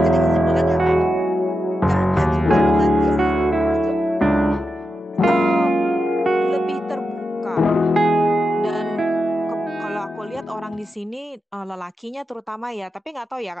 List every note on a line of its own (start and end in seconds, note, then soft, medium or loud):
0.00 0.97 E1 loud
0.00 2.44 F#3 medium
0.00 2.48 G#3 medium
0.00 2.46 B3 medium
0.00 0.76 E4 loud
0.00 2.49 E4 medium
0.00 2.47 F#4 medium
0.00 2.46 C#5 medium
0.00 2.48 D#5 medium
0.00 2.47 G#5 medium
0.80 1.32 F#4 medium
1.82 2.12 F#1 medium
2.17 2.46 D#2 medium
2.46 2.56 E3 medium
2.46 5.18 A3 medium
2.51 3.70 D2 medium
2.51 5.17 F#3 medium
2.51 5.20 D4 medium
2.51 3.14 G#4 loud
2.51 5.19 C#5 medium
2.56 5.22 E4 medium
3.19 3.49 F#4 medium
3.52 4.16 E4 medium
4.21 4.51 C#2 medium
4.21 4.52 D4 medium
5.18 7.55 F#3 medium
5.18 7.56 G#3 medium
5.23 7.58 A#3 medium
5.23 7.59 C#4 medium
5.23 6.21 F4 loud
5.29 7.60 F5 medium
6.26 6.78 F#4 medium
7.57 10.28 E3 medium
7.57 10.29 G#3 medium
7.62 10.30 B3 medium
7.62 10.32 D#5 medium
7.67 7.72 F4 medium
7.74 10.36 F#4 medium
7.96 8.65 G#4 loud
8.65 8.95 F#4 medium
8.98 9.67 E4 medium
9.67 9.97 D#4 medium